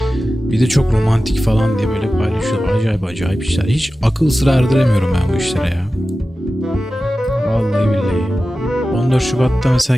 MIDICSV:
0, 0, Header, 1, 6, 480
1, 0, Start_track
1, 0, Tempo, 272109
1, 850, Time_signature, 4, 2, 24, 8
1, 17308, End_track
2, 0, Start_track
2, 0, Title_t, "Flugelhorn"
2, 0, Program_c, 0, 56
2, 0, Note_on_c, 0, 69, 89
2, 199, Note_off_c, 0, 69, 0
2, 1358, Note_on_c, 0, 66, 55
2, 1615, Note_off_c, 0, 66, 0
2, 1630, Note_on_c, 0, 69, 84
2, 2072, Note_off_c, 0, 69, 0
2, 2807, Note_on_c, 0, 72, 84
2, 3071, Note_on_c, 0, 71, 82
2, 3098, Note_off_c, 0, 72, 0
2, 3253, Note_on_c, 0, 69, 78
2, 3279, Note_off_c, 0, 71, 0
2, 3559, Note_on_c, 0, 67, 71
2, 3586, Note_off_c, 0, 69, 0
2, 3747, Note_on_c, 0, 66, 76
2, 3773, Note_off_c, 0, 67, 0
2, 4064, Note_on_c, 0, 69, 90
2, 4090, Note_off_c, 0, 66, 0
2, 4270, Note_on_c, 0, 72, 88
2, 4296, Note_off_c, 0, 69, 0
2, 4541, Note_on_c, 0, 70, 75
2, 4567, Note_off_c, 0, 72, 0
2, 4691, Note_off_c, 0, 70, 0
2, 4701, Note_on_c, 0, 71, 82
2, 4872, Note_off_c, 0, 71, 0
2, 7879, Note_on_c, 0, 65, 86
2, 8093, Note_on_c, 0, 69, 78
2, 8120, Note_off_c, 0, 65, 0
2, 8366, Note_on_c, 0, 74, 107
2, 8392, Note_off_c, 0, 69, 0
2, 8563, Note_on_c, 0, 72, 93
2, 8590, Note_off_c, 0, 74, 0
2, 8833, Note_off_c, 0, 72, 0
2, 8843, Note_on_c, 0, 71, 92
2, 9053, Note_on_c, 0, 69, 81
2, 9079, Note_off_c, 0, 71, 0
2, 9303, Note_off_c, 0, 69, 0
2, 9314, Note_on_c, 0, 67, 79
2, 9526, Note_on_c, 0, 66, 69
2, 9553, Note_off_c, 0, 67, 0
2, 9800, Note_off_c, 0, 66, 0
2, 9818, Note_on_c, 0, 62, 85
2, 9921, Note_off_c, 0, 62, 0
2, 11746, Note_on_c, 0, 64, 77
2, 11909, Note_on_c, 0, 69, 82
2, 11936, Note_off_c, 0, 64, 0
2, 12185, Note_off_c, 0, 69, 0
2, 12196, Note_on_c, 0, 72, 84
2, 12398, Note_on_c, 0, 73, 87
2, 12424, Note_off_c, 0, 72, 0
2, 12657, Note_off_c, 0, 73, 0
2, 12667, Note_on_c, 0, 71, 87
2, 12866, Note_on_c, 0, 73, 78
2, 12893, Note_off_c, 0, 71, 0
2, 13037, Note_on_c, 0, 74, 89
2, 13064, Note_off_c, 0, 73, 0
2, 13203, Note_on_c, 0, 73, 74
2, 13229, Note_off_c, 0, 74, 0
2, 13369, Note_on_c, 0, 71, 74
2, 13396, Note_off_c, 0, 73, 0
2, 13631, Note_off_c, 0, 71, 0
2, 13642, Note_on_c, 0, 74, 96
2, 13857, Note_on_c, 0, 73, 81
2, 13884, Note_off_c, 0, 74, 0
2, 14126, Note_on_c, 0, 71, 93
2, 14152, Note_off_c, 0, 73, 0
2, 14312, Note_on_c, 0, 69, 80
2, 14338, Note_off_c, 0, 71, 0
2, 14593, Note_off_c, 0, 69, 0
2, 14624, Note_on_c, 0, 62, 62
2, 14844, Note_on_c, 0, 65, 74
2, 14871, Note_off_c, 0, 62, 0
2, 15117, Note_on_c, 0, 69, 88
2, 15143, Note_off_c, 0, 65, 0
2, 15303, Note_on_c, 0, 71, 96
2, 15330, Note_off_c, 0, 69, 0
2, 15596, Note_on_c, 0, 67, 80
2, 15622, Note_off_c, 0, 71, 0
2, 15769, Note_on_c, 0, 65, 73
2, 15795, Note_off_c, 0, 67, 0
2, 16037, Note_off_c, 0, 65, 0
2, 16048, Note_on_c, 0, 67, 98
2, 16243, Note_on_c, 0, 66, 80
2, 16269, Note_off_c, 0, 67, 0
2, 16518, Note_off_c, 0, 66, 0
2, 16527, Note_on_c, 0, 67, 89
2, 16730, Note_on_c, 0, 69, 75
2, 16756, Note_off_c, 0, 67, 0
2, 16981, Note_off_c, 0, 69, 0
2, 16992, Note_on_c, 0, 71, 90
2, 17216, Note_on_c, 0, 72, 91
2, 17243, Note_off_c, 0, 71, 0
2, 17308, Note_off_c, 0, 72, 0
2, 17308, End_track
3, 0, Start_track
3, 0, Title_t, "Vibraphone"
3, 0, Program_c, 1, 11
3, 190, Note_on_c, 1, 57, 71
3, 195, Note_on_c, 1, 60, 68
3, 195, Note_on_c, 1, 62, 69
3, 204, Note_on_c, 1, 64, 69
3, 213, Note_on_c, 1, 66, 81
3, 356, Note_off_c, 1, 57, 0
3, 359, Note_off_c, 1, 60, 0
3, 359, Note_off_c, 1, 62, 0
3, 363, Note_off_c, 1, 64, 0
3, 368, Note_off_c, 1, 66, 0
3, 661, Note_on_c, 1, 57, 68
3, 669, Note_on_c, 1, 60, 55
3, 678, Note_on_c, 1, 62, 60
3, 679, Note_on_c, 1, 64, 60
3, 690, Note_on_c, 1, 66, 69
3, 1292, Note_off_c, 1, 57, 0
3, 1296, Note_off_c, 1, 60, 0
3, 1300, Note_off_c, 1, 62, 0
3, 1301, Note_off_c, 1, 64, 0
3, 1307, Note_off_c, 1, 66, 0
3, 2114, Note_on_c, 1, 57, 66
3, 2116, Note_on_c, 1, 60, 61
3, 2123, Note_on_c, 1, 62, 61
3, 2126, Note_on_c, 1, 64, 60
3, 2138, Note_on_c, 1, 66, 72
3, 2277, Note_off_c, 1, 57, 0
3, 2278, Note_off_c, 1, 60, 0
3, 2282, Note_off_c, 1, 62, 0
3, 2284, Note_off_c, 1, 64, 0
3, 2289, Note_off_c, 1, 66, 0
3, 2582, Note_on_c, 1, 57, 59
3, 2590, Note_on_c, 1, 60, 52
3, 2593, Note_on_c, 1, 62, 53
3, 2604, Note_on_c, 1, 64, 53
3, 2605, Note_on_c, 1, 69, 64
3, 3212, Note_off_c, 1, 57, 0
3, 3216, Note_off_c, 1, 60, 0
3, 3218, Note_off_c, 1, 62, 0
3, 3223, Note_off_c, 1, 64, 0
3, 3224, Note_off_c, 1, 69, 0
3, 3540, Note_on_c, 1, 57, 63
3, 3546, Note_on_c, 1, 60, 58
3, 3551, Note_on_c, 1, 62, 57
3, 3561, Note_on_c, 1, 64, 59
3, 3570, Note_on_c, 1, 66, 68
3, 3710, Note_off_c, 1, 57, 0
3, 3713, Note_off_c, 1, 60, 0
3, 3716, Note_off_c, 1, 62, 0
3, 3720, Note_off_c, 1, 64, 0
3, 3725, Note_off_c, 1, 66, 0
3, 4203, Note_on_c, 1, 57, 59
3, 4220, Note_on_c, 1, 60, 59
3, 4222, Note_on_c, 1, 64, 57
3, 4225, Note_on_c, 1, 62, 54
3, 4230, Note_on_c, 1, 66, 63
3, 4468, Note_off_c, 1, 57, 0
3, 4476, Note_off_c, 1, 60, 0
3, 4477, Note_off_c, 1, 64, 0
3, 4479, Note_off_c, 1, 62, 0
3, 4481, Note_off_c, 1, 66, 0
3, 5449, Note_on_c, 1, 57, 61
3, 5459, Note_on_c, 1, 59, 60
3, 5461, Note_on_c, 1, 62, 59
3, 5463, Note_on_c, 1, 65, 61
3, 5471, Note_on_c, 1, 67, 72
3, 6086, Note_off_c, 1, 57, 0
3, 6091, Note_off_c, 1, 59, 0
3, 6092, Note_off_c, 1, 62, 0
3, 6093, Note_off_c, 1, 65, 0
3, 6097, Note_off_c, 1, 67, 0
3, 6125, Note_on_c, 1, 59, 58
3, 6126, Note_on_c, 1, 57, 65
3, 6136, Note_on_c, 1, 62, 59
3, 6137, Note_on_c, 1, 65, 58
3, 6146, Note_on_c, 1, 69, 65
3, 6389, Note_off_c, 1, 59, 0
3, 6390, Note_off_c, 1, 57, 0
3, 6394, Note_off_c, 1, 62, 0
3, 6395, Note_off_c, 1, 65, 0
3, 6399, Note_off_c, 1, 69, 0
3, 7376, Note_on_c, 1, 57, 71
3, 7380, Note_on_c, 1, 59, 58
3, 7382, Note_on_c, 1, 62, 57
3, 7393, Note_on_c, 1, 65, 63
3, 7399, Note_on_c, 1, 67, 75
3, 8010, Note_off_c, 1, 57, 0
3, 8012, Note_off_c, 1, 59, 0
3, 8013, Note_off_c, 1, 62, 0
3, 8019, Note_off_c, 1, 65, 0
3, 8021, Note_off_c, 1, 67, 0
3, 8061, Note_on_c, 1, 57, 60
3, 8061, Note_on_c, 1, 59, 55
3, 8071, Note_on_c, 1, 62, 53
3, 8079, Note_on_c, 1, 65, 54
3, 8087, Note_on_c, 1, 67, 66
3, 8318, Note_off_c, 1, 57, 0
3, 8318, Note_off_c, 1, 59, 0
3, 8323, Note_off_c, 1, 62, 0
3, 8327, Note_off_c, 1, 65, 0
3, 8330, Note_off_c, 1, 67, 0
3, 9300, Note_on_c, 1, 57, 60
3, 9303, Note_on_c, 1, 60, 55
3, 9310, Note_on_c, 1, 62, 57
3, 9314, Note_on_c, 1, 64, 54
3, 9320, Note_on_c, 1, 66, 67
3, 9471, Note_off_c, 1, 57, 0
3, 9473, Note_off_c, 1, 60, 0
3, 9477, Note_off_c, 1, 62, 0
3, 9478, Note_off_c, 1, 64, 0
3, 9481, Note_off_c, 1, 66, 0
3, 10457, Note_on_c, 1, 57, 60
3, 10457, Note_on_c, 1, 60, 55
3, 10463, Note_on_c, 1, 62, 54
3, 10476, Note_on_c, 1, 64, 55
3, 10479, Note_on_c, 1, 66, 70
3, 10716, Note_off_c, 1, 57, 0
3, 10716, Note_off_c, 1, 60, 0
3, 10719, Note_off_c, 1, 62, 0
3, 10726, Note_off_c, 1, 64, 0
3, 10727, Note_off_c, 1, 66, 0
3, 11214, Note_on_c, 1, 57, 64
3, 11219, Note_on_c, 1, 62, 59
3, 11220, Note_on_c, 1, 60, 59
3, 11225, Note_on_c, 1, 64, 60
3, 11234, Note_on_c, 1, 66, 72
3, 11850, Note_off_c, 1, 57, 0
3, 11853, Note_off_c, 1, 60, 0
3, 11853, Note_off_c, 1, 62, 0
3, 11856, Note_off_c, 1, 64, 0
3, 11860, Note_off_c, 1, 66, 0
3, 13621, Note_on_c, 1, 57, 70
3, 13623, Note_on_c, 1, 59, 61
3, 13631, Note_on_c, 1, 61, 60
3, 13633, Note_on_c, 1, 64, 58
3, 13639, Note_on_c, 1, 67, 73
3, 13793, Note_off_c, 1, 57, 0
3, 13794, Note_off_c, 1, 59, 0
3, 13798, Note_off_c, 1, 61, 0
3, 13799, Note_off_c, 1, 64, 0
3, 13802, Note_off_c, 1, 67, 0
3, 14102, Note_on_c, 1, 57, 70
3, 14110, Note_on_c, 1, 59, 68
3, 14116, Note_on_c, 1, 62, 70
3, 14118, Note_on_c, 1, 65, 66
3, 14118, Note_on_c, 1, 69, 82
3, 14734, Note_off_c, 1, 57, 0
3, 14738, Note_off_c, 1, 59, 0
3, 14741, Note_off_c, 1, 62, 0
3, 14742, Note_off_c, 1, 65, 0
3, 14742, Note_off_c, 1, 69, 0
3, 15071, Note_on_c, 1, 57, 62
3, 15075, Note_on_c, 1, 59, 57
3, 15084, Note_on_c, 1, 62, 55
3, 15090, Note_on_c, 1, 65, 59
3, 15098, Note_on_c, 1, 67, 68
3, 15518, Note_off_c, 1, 57, 0
3, 15520, Note_off_c, 1, 59, 0
3, 15524, Note_off_c, 1, 62, 0
3, 15527, Note_off_c, 1, 65, 0
3, 15531, Note_off_c, 1, 67, 0
3, 15546, Note_on_c, 1, 57, 77
3, 15554, Note_on_c, 1, 59, 69
3, 15559, Note_on_c, 1, 62, 66
3, 15568, Note_on_c, 1, 65, 70
3, 15575, Note_on_c, 1, 67, 88
3, 15714, Note_off_c, 1, 57, 0
3, 15718, Note_off_c, 1, 59, 0
3, 15721, Note_off_c, 1, 62, 0
3, 15726, Note_off_c, 1, 65, 0
3, 15729, Note_off_c, 1, 67, 0
3, 16208, Note_on_c, 1, 57, 58
3, 16217, Note_on_c, 1, 60, 54
3, 16220, Note_on_c, 1, 62, 56
3, 16221, Note_on_c, 1, 64, 54
3, 16229, Note_on_c, 1, 66, 64
3, 16471, Note_off_c, 1, 57, 0
3, 16475, Note_off_c, 1, 60, 0
3, 16477, Note_off_c, 1, 62, 0
3, 16478, Note_off_c, 1, 64, 0
3, 16482, Note_off_c, 1, 66, 0
3, 17308, End_track
4, 0, Start_track
4, 0, Title_t, "Tenor saxophone"
4, 0, Program_c, 2, 66
4, 0, Note_on_c, 2, 57, 79
4, 184, Note_off_c, 2, 57, 0
4, 1332, Note_on_c, 2, 54, 48
4, 1602, Note_off_c, 2, 54, 0
4, 1641, Note_on_c, 2, 57, 75
4, 2078, Note_off_c, 2, 57, 0
4, 2786, Note_on_c, 2, 60, 67
4, 3093, Note_on_c, 2, 59, 64
4, 3120, Note_off_c, 2, 60, 0
4, 3289, Note_on_c, 2, 57, 67
4, 3315, Note_off_c, 2, 59, 0
4, 3573, Note_on_c, 2, 55, 63
4, 3600, Note_off_c, 2, 57, 0
4, 3765, Note_on_c, 2, 54, 65
4, 3792, Note_off_c, 2, 55, 0
4, 4053, Note_on_c, 2, 57, 76
4, 4080, Note_off_c, 2, 54, 0
4, 4254, Note_on_c, 2, 60, 77
4, 4280, Note_off_c, 2, 57, 0
4, 4530, Note_on_c, 2, 58, 68
4, 4556, Note_off_c, 2, 60, 0
4, 4704, Note_off_c, 2, 58, 0
4, 4731, Note_on_c, 2, 59, 69
4, 4982, Note_off_c, 2, 59, 0
4, 7846, Note_on_c, 2, 53, 72
4, 8071, Note_on_c, 2, 57, 71
4, 8097, Note_off_c, 2, 53, 0
4, 8346, Note_on_c, 2, 62, 94
4, 8373, Note_off_c, 2, 57, 0
4, 8540, Note_on_c, 2, 60, 77
4, 8566, Note_off_c, 2, 62, 0
4, 8805, Note_off_c, 2, 60, 0
4, 8816, Note_on_c, 2, 59, 76
4, 9020, Note_on_c, 2, 57, 69
4, 9047, Note_off_c, 2, 59, 0
4, 9307, Note_off_c, 2, 57, 0
4, 9326, Note_on_c, 2, 55, 70
4, 9519, Note_on_c, 2, 54, 61
4, 9545, Note_off_c, 2, 55, 0
4, 9796, Note_off_c, 2, 54, 0
4, 9806, Note_on_c, 2, 50, 65
4, 9971, Note_off_c, 2, 50, 0
4, 11688, Note_on_c, 2, 52, 65
4, 11898, Note_on_c, 2, 57, 71
4, 11924, Note_off_c, 2, 52, 0
4, 12171, Note_off_c, 2, 57, 0
4, 12181, Note_on_c, 2, 60, 75
4, 12364, Note_on_c, 2, 61, 72
4, 12390, Note_off_c, 2, 60, 0
4, 12642, Note_off_c, 2, 61, 0
4, 12653, Note_on_c, 2, 59, 69
4, 12858, Note_on_c, 2, 61, 71
4, 12884, Note_off_c, 2, 59, 0
4, 13010, Note_on_c, 2, 62, 75
4, 13037, Note_off_c, 2, 61, 0
4, 13160, Note_on_c, 2, 61, 65
4, 13187, Note_off_c, 2, 62, 0
4, 13346, Note_on_c, 2, 59, 65
4, 13372, Note_off_c, 2, 61, 0
4, 13606, Note_off_c, 2, 59, 0
4, 13616, Note_on_c, 2, 62, 82
4, 13842, Note_on_c, 2, 61, 68
4, 13869, Note_off_c, 2, 62, 0
4, 14134, Note_on_c, 2, 59, 78
4, 14160, Note_off_c, 2, 61, 0
4, 14325, Note_on_c, 2, 57, 69
4, 14351, Note_off_c, 2, 59, 0
4, 14599, Note_off_c, 2, 57, 0
4, 14627, Note_on_c, 2, 50, 51
4, 14802, Note_on_c, 2, 53, 64
4, 14829, Note_off_c, 2, 50, 0
4, 15098, Note_on_c, 2, 57, 72
4, 15124, Note_off_c, 2, 53, 0
4, 15278, Note_on_c, 2, 59, 79
4, 15305, Note_off_c, 2, 57, 0
4, 15571, Note_on_c, 2, 55, 70
4, 15597, Note_off_c, 2, 59, 0
4, 15774, Note_on_c, 2, 53, 65
4, 15800, Note_off_c, 2, 55, 0
4, 16033, Note_off_c, 2, 53, 0
4, 16044, Note_on_c, 2, 55, 76
4, 16207, Note_on_c, 2, 54, 65
4, 16234, Note_off_c, 2, 55, 0
4, 16483, Note_off_c, 2, 54, 0
4, 16494, Note_on_c, 2, 55, 66
4, 16702, Note_on_c, 2, 57, 63
4, 16728, Note_off_c, 2, 55, 0
4, 16944, Note_off_c, 2, 57, 0
4, 16955, Note_on_c, 2, 59, 80
4, 17165, Note_on_c, 2, 60, 81
4, 17191, Note_off_c, 2, 59, 0
4, 17308, Note_off_c, 2, 60, 0
4, 17308, End_track
5, 0, Start_track
5, 0, Title_t, "Upright bass"
5, 0, Program_c, 3, 32
5, 0, Note_on_c, 3, 35, 74
5, 361, Note_off_c, 3, 35, 0
5, 383, Note_on_c, 3, 33, 86
5, 842, Note_off_c, 3, 33, 0
5, 870, Note_on_c, 3, 30, 78
5, 1326, Note_off_c, 3, 30, 0
5, 1339, Note_on_c, 3, 28, 83
5, 1800, Note_off_c, 3, 28, 0
5, 1813, Note_on_c, 3, 30, 74
5, 2277, Note_off_c, 3, 30, 0
5, 2293, Note_on_c, 3, 31, 84
5, 2757, Note_off_c, 3, 31, 0
5, 2779, Note_on_c, 3, 33, 75
5, 3045, Note_off_c, 3, 33, 0
5, 3241, Note_on_c, 3, 38, 81
5, 3710, Note_off_c, 3, 38, 0
5, 3733, Note_on_c, 3, 40, 77
5, 4197, Note_off_c, 3, 40, 0
5, 4217, Note_on_c, 3, 45, 82
5, 4679, Note_off_c, 3, 45, 0
5, 4690, Note_on_c, 3, 43, 78
5, 5151, Note_off_c, 3, 43, 0
5, 5161, Note_on_c, 3, 41, 87
5, 5631, Note_off_c, 3, 41, 0
5, 5642, Note_on_c, 3, 38, 75
5, 6111, Note_off_c, 3, 38, 0
5, 6125, Note_on_c, 3, 40, 90
5, 6588, Note_off_c, 3, 40, 0
5, 6598, Note_on_c, 3, 38, 79
5, 7062, Note_off_c, 3, 38, 0
5, 7073, Note_on_c, 3, 33, 80
5, 7547, Note_off_c, 3, 33, 0
5, 7570, Note_on_c, 3, 35, 72
5, 8036, Note_off_c, 3, 35, 0
5, 8050, Note_on_c, 3, 31, 82
5, 8516, Note_off_c, 3, 31, 0
5, 8532, Note_on_c, 3, 33, 83
5, 8802, Note_off_c, 3, 33, 0
5, 9009, Note_on_c, 3, 35, 81
5, 9476, Note_off_c, 3, 35, 0
5, 9498, Note_on_c, 3, 36, 78
5, 9961, Note_off_c, 3, 36, 0
5, 9970, Note_on_c, 3, 38, 89
5, 10437, Note_off_c, 3, 38, 0
5, 10450, Note_on_c, 3, 42, 83
5, 10917, Note_off_c, 3, 42, 0
5, 10932, Note_on_c, 3, 40, 86
5, 11398, Note_off_c, 3, 40, 0
5, 11412, Note_on_c, 3, 42, 78
5, 11874, Note_off_c, 3, 42, 0
5, 11885, Note_on_c, 3, 43, 84
5, 12354, Note_off_c, 3, 43, 0
5, 12366, Note_on_c, 3, 45, 79
5, 12823, Note_off_c, 3, 45, 0
5, 12833, Note_on_c, 3, 47, 78
5, 13002, Note_off_c, 3, 47, 0
5, 13002, Note_on_c, 3, 45, 53
5, 13145, Note_off_c, 3, 45, 0
5, 13156, Note_on_c, 3, 43, 63
5, 13301, Note_off_c, 3, 43, 0
5, 13312, Note_on_c, 3, 49, 74
5, 13788, Note_off_c, 3, 49, 0
5, 13805, Note_on_c, 3, 45, 83
5, 14268, Note_off_c, 3, 45, 0
5, 14278, Note_on_c, 3, 43, 84
5, 14751, Note_off_c, 3, 43, 0
5, 14765, Note_on_c, 3, 40, 86
5, 14932, Note_off_c, 3, 40, 0
5, 14932, Note_on_c, 3, 38, 51
5, 15092, Note_off_c, 3, 38, 0
5, 15099, Note_on_c, 3, 35, 66
5, 15245, Note_off_c, 3, 35, 0
5, 15254, Note_on_c, 3, 38, 82
5, 15718, Note_off_c, 3, 38, 0
5, 15732, Note_on_c, 3, 36, 87
5, 16197, Note_off_c, 3, 36, 0
5, 16212, Note_on_c, 3, 38, 83
5, 16676, Note_off_c, 3, 38, 0
5, 16692, Note_on_c, 3, 35, 89
5, 16962, Note_off_c, 3, 35, 0
5, 17164, Note_on_c, 3, 36, 79
5, 17308, Note_off_c, 3, 36, 0
5, 17308, End_track
6, 0, Start_track
6, 0, Title_t, "Muted upright bass strokes"
6, 3058, Note_on_c, 9, 29, 36
6, 3234, Note_off_c, 9, 29, 0
6, 8831, Note_on_c, 9, 29, 37
6, 9007, Note_off_c, 9, 29, 0
6, 17308, End_track
0, 0, End_of_file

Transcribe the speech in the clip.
bir de çok romantik falan diye böyle paylaşıyor. Acayip acayip işler. Hiç akıl sıra erdiremiyorum ben bu işlere ya. Vallahi billahi. 14 Şubat'ta mesela